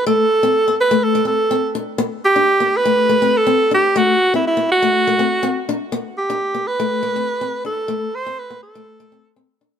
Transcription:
X:1
M:4/4
L:1/16
Q:1/4=123
K:Ador
V:1 name="Alto saxophone"
A6 B2 A2 A4 z2 | z2 G4 B4- B A3 G2 | F3 E E2 F8 z2 | z2 G4 B8 A2- |
A2 c2 B2 A6 z4 |]
V:2 name="Steel-string acoustic guitar"
A,2 z C2 B,2 A,2 A, C2 C2 D2 | B,2 z D2 B,2 A,2 A, C2 C2 D2 | A,2 z C2 B,2 A,2 A, C2 C2 D2 | B,2 z D2 B,2 A,2 A, C2 C2 D2 |
A,2 z C2 B,2 A,2 A, C2 C2 D2 |]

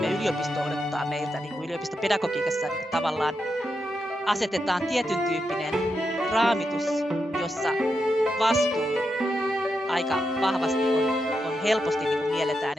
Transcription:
X:1
M:6/8
L:1/8
Q:3/8=86
K:D
V:1 name="Violin"
f4- f z | [K:C] z2 e z2 e | z2 g z2 e | z2 d z2 d |
z2 d z2 d | [K:G] z2 e z2 e | z2 d z2 d | e3 e3 |
g3 a b a |]
V:2 name="Violin"
f3 f a b | [K:C] z G A B2 c | d A B G3 | z D E F2 G |
A E ^F D3 | [K:G] z F G A2 c | d A B G3 | z F G A2 c |
A4- A z |]
V:3 name="Cello"
D,4- D, z | [K:C] z G A B2 c | d A B G3 | z D E F2 G |
A E ^F D3 | [K:G] z F G A2 c | d A B G3 | z F G A2 c |
A4- A z |]
V:4 name="Viola"
D3 z3 | [K:C] C3 G,3 | B,3 C3 | G,3 D,3 |
^F,3 G,3 | [K:G] E,3 C3 | B,3 B,3 | C6 |
D4- D z |]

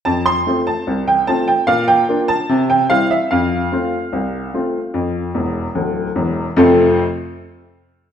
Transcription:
X:1
M:2/4
L:1/16
Q:1/4=74
K:F
V:1 name="Upright piano"
a c'2 a2 g a g | f g2 a2 g f e | f8- | f4 z4 |
[F,,C,A,CFA]2 z6 |]
V:2 name="Upright piano"
F,,2 [A,CF]2 C,,2 [A,CF]2 | B,,2 [B,DF]2 C,2 [G,CE]2 | F,,2 [A,CF]2 C,,2 [A,CF]2 | F,,2 [E,,,E,,]2 [D,,,D,,]2 [E,,,E,,]2 |
z8 |]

